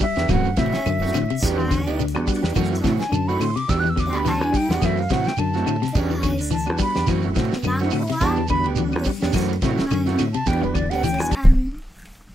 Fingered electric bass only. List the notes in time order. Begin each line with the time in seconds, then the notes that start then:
0.17 E2
0.29 F#2
0.57 A2
0.74 muted fingered electric bass stroke
0.86 F#2
1.14 A2
1.31 muted fingered electric bass stroke
1.43 E2
1.87 D2
2.16 E2
2.43 E2
2.56 F#2
2.84 A2
2.99 muted fingered electric bass stroke
3.12 F#2
3.40 A2
3.56 muted fingered electric bass stroke
3.69 E2
4.12 D2
4.41 E2
4.69 E2
4.83 F#2
5.11 A2
5.26 muted fingered electric bass stroke
5.39 F#2
5.68 A2
5.84 muted fingered electric bass stroke
5.96 E2
6.40 D2
6.70 E2
6.97 E2
7.08 F#2
7.36 A2
7.53 muted fingered electric bass stroke
7.66 F#2
7.93 A2
8.11 muted fingered electric bass stroke
8.22 E2
8.66 D2
8.96 E2
9.23 E2
9.34 F#2
9.62 A2
9.80 muted fingered electric bass stroke
9.92 F#2
10.21 A2
10.36 muted fingered electric bass stroke
10.47 E2
10.91 D2
11.20 E2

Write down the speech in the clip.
äh, ich habe zwei, die, die ich toll finde. Der eine, der heißt Langohr und das ist mein, das ist ein,